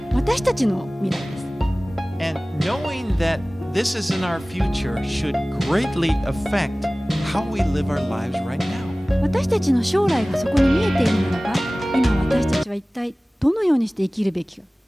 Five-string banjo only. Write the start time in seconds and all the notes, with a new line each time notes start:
Already playing: F5
1.61 A#5
1.98 G#5
2.36 F#5
2.84 A#5
4.61 G#5
4.97 F#5
5.34 F5
5.84 G#5
6.09 G#5
6.46 F#5
6.84 F5
7.35 G#5
7.59 F5
7.96 D#5
8.34 F5
8.60 F#5
9.10 C#5
10.34 D#5
10.46 C#5
10.59 C#5
10.95 F5
11.08 F#5
11.45 G#5
11.58 A#5
11.94 F#5
12.31 C#5
12.54 D#5